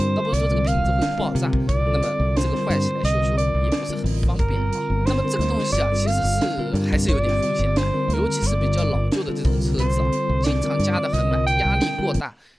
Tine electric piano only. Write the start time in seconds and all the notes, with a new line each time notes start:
Already playing: D3 G3 C4 F4 A#4
0.51 D3 G3 C4 F4 A#4
1.18 D3 G3 C4 F4 A#4
1.86 D3 G3 C4 F4 A4
2.53 D3 G3 C4 F4 A#4
3.21 D3 G3 C4 F4 A#4
3.89 D3 G3 C4 F4 A#4
4.56 D3 G3 C4 F4 A#4
5.24 D3 G3 C4 F4 A#4
5.91 D3 G3 C4 F4 A4
6.58 D3 G3 C4 F4 A#4
7.26 D3 G3 C4 F4 G4
7.94 D3 G3 C4 F4 A#4
8.60 D3 G3 C4 F4 A#4
9.28 D3 G3 C4 F4 A4
9.45 D3 G3 C4 F4 A#4
9.96 D3 G3 C4 F4 A4
10.63 D3 G3 C4 F4 A#4
11.30 D3 G3 C4 F4 A#4
11.98 D3 G3 C4 F4 A#4